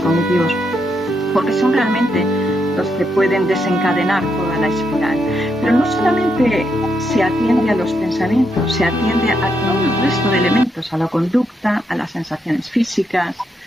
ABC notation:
X:1
M:3/4
L:1/8
Q:1/4=84
K:Em
V:1 name="Viola"
B2 A G G B | A2 G2 F2 | E2 D2 F2 | E4- E z |
E6 |]
V:2 name="Violin section"
z6 | z6 | z6 | z6 |
G6 |]
V:3 name="Upright piano"
G,, B, D D, D B, | G,, D, D B, D D, | D,, A, [DE] A,, [DE] A, | D,, A,, [DE] A, [DE] A,, |
E,, B, B,, G, B,, B, |]